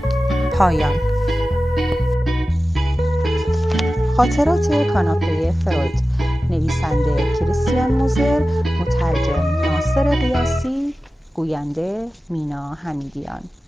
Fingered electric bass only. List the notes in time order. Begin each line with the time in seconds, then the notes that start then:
0.05 B1
0.53 E1
0.80 F#1
1.02 G#1
1.50 E1
2.00 B1
2.48 E2
2.75 C#2
2.98 D#2
3.47 E2
3.97 B1
4.45 E2
4.72 G#2
4.94 F#2
5.43 E2
5.94 B1
6.42 E1
6.92 B1
7.40 E1
7.89 B1
8.39 E2
8.88 B1
9.36 E2
9.85 B1
10.34 E1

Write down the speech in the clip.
پایان. خاطرات کاناپه فروید. نویسنده کریستیان موزر مترجم ناصر قیاسی گوینده مینا حمیدیان.